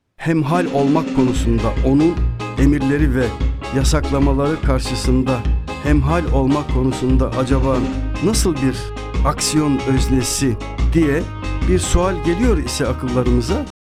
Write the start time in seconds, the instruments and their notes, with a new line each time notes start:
0.54 snare
0.66 snare
0.77 snare
0.86 snare
0.95 snare
1.06 snare
1.18 snare
1.27 snare
1.36 upright bass G#1, kick, crash
1.58 honky-tonk piano G#3 C4 D#4 G#4, clean electric guitar G#3 D#4 G#4 C5, closed hi-hat, tambourine
1.77 upright bass C2, kick, cross-stick
1.99 clean electric guitar G#3 D#4 G#4 C5, honky-tonk piano G#3 C4 D#4 G#4, closed hi-hat, tambourine
2.17 upright bass A#1, kick
2.40 clean electric guitar G#3 D#4 G#4 C5, honky-tonk piano G#3 C4 D#4 G#4, closed hi-hat, tambourine
2.57 upright bass G#1, kick, cross-stick
2.80 honky-tonk piano G#3 C4 D#4 G#4, clean electric guitar G#3 D#4 G#4 C5, closed hi-hat, tambourine
2.99 upright bass C#2, kick
3.21 honky-tonk piano G#3 C#4 E4 G#4, clean electric guitar C#4 E4 G#4 C#5, closed hi-hat, tambourine
3.40 upright bass C2, kick, cross-stick
3.62 honky-tonk piano G#3 C#4 E4 G#4, clean electric guitar C#4 E4 G#4 C#5, closed hi-hat, tambourine
3.81 upright bass C#2, kick
4.03 honky-tonk piano G#3 C#4 E4 G#4, clean electric guitar C#4 E4 G#4 C#5, closed hi-hat, tambourine
4.14 cross-stick
4.22 upright bass G1, kick, cross-stick
4.44 honky-tonk piano G#3 C#4 E4 G#4, clean electric guitar C#4 E4 G#4 C#5, closed hi-hat, tambourine
4.54 cross-stick
4.63 upright bass G#1, kick
4.85 honky-tonk piano G#3 C4 D#4 G#4, clean electric guitar C4 D#4 G#4 C5, closed hi-hat, tambourine
5.04 upright bass C2, kick, cross-stick
5.26 honky-tonk piano G#3 C4 D#4 G#4, clean electric guitar C4 D#4 G#4 C5, closed hi-hat, tambourine
5.45 upright bass D#2, kick
5.67 honky-tonk piano G#3 C4 D#4 G#4, clean electric guitar C4 D#4 G#4 C5, closed hi-hat, tambourine
5.86 upright bass D2, kick, cross-stick
6.09 honky-tonk piano G#3 C4 D#4 G#4, clean electric guitar C4 D#4 G#4 C5, open hi-hat, tambourine
6.28 upright bass D#2, kick, hi-hat pedal
6.50 honky-tonk piano G3 A#3 D#4 G4, clean electric guitar A#3 D#4 G4 A#4, closed hi-hat, tambourine
6.69 upright bass C2, kick, cross-stick
6.91 honky-tonk piano G3 A#3 D#4 G4, clean electric guitar A#3 D#4 G4 A#4, closed hi-hat, tambourine
7.10 upright bass A#1, kick
7.32 honky-tonk piano G3 A#3 D#4 G4, clean electric guitar A#3 D#4 G4 A#4, closed hi-hat, tambourine
7.51 upright bass G1, kick, snare
7.62 snare
7.73 honky-tonk piano G3 A#3 D#4 G4, clean electric guitar A#3 D#4 G4 A#4, horn section D#4, snare, tambourine
7.83 snare
7.92 upright bass G#1, closed hi-hat
8.14 upright bass A#1, clean electric guitar C4 D#4 G#4 C5, closed hi-hat
8.33 upright bass C2, kick, cross-stick, closed hi-hat
8.55 upright bass A#1, clean electric guitar C4 D#4 G#4 C5, horn section G4, closed hi-hat
8.74 upright bass G#1, horn section G#4, closed hi-hat
8.96 clean electric guitar C4 D#4 G#4 C5, closed hi-hat
9.14 upright bass C2, horn section A#4, kick, cross-stick, closed hi-hat
9.30 horn section A#4
9.37 clean electric guitar C4 D#4 G#4 C5, horn section G#4, closed hi-hat
9.47 cross-stick
9.56 upright bass C#2, closed hi-hat
9.78 upright bass A#1, clean electric guitar C#4 E4 G#4 C#5, closed hi-hat
9.97 upright bass G#1, kick, cross-stick, closed hi-hat
10.20 upright bass G1, clean electric guitar C#4 E4 G#4 C#5, closed hi-hat
10.38 upright bass G#1, closed hi-hat
10.60 clean electric guitar C#4 E4 G#4 C#5, closed hi-hat
10.78 upright bass A#1, kick, cross-stick, closed hi-hat
11.02 clean electric guitar C#4 E4 G#4 C#5, horn section D#4, open hi-hat
11.20 upright bass G#1, closed hi-hat
11.42 upright bass G1, clean electric guitar C4 D#4 G#4 C5, closed hi-hat
11.62 upright bass F1, kick, cross-stick, closed hi-hat
11.83 upright bass G1, clean electric guitar C4 D#4 G#4 C5, horn section G4, closed hi-hat
12.02 upright bass G#1, horn section G#4, closed hi-hat
12.25 clean electric guitar C4 D#4 G#4 C5, closed hi-hat
12.43 upright bass D2, horn section F4, kick, cross-stick, closed hi-hat
12.66 clean electric guitar C4 D#4 G#4 C5, horn section D#4, closed hi-hat
12.84 upright bass D#2, closed hi-hat
13.07 upright bass C2, clean electric guitar A#3 D#4 G4 A#4, closed hi-hat
13.26 upright bass C#2, kick, cross-stick, closed hi-hat
13.48 upright bass D#2, clean electric guitar A#3 D#4 G4 A#4, closed hi-hat
13.67 upright bass D#2, closed hi-hat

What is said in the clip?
hemhal olmak konusunda onun emirleri ve yasaklamaları karşısında hemhal olmak konusunda acaba nasıl bir aksiyon öznesi diye bir sual geliyor ise akıllarımıza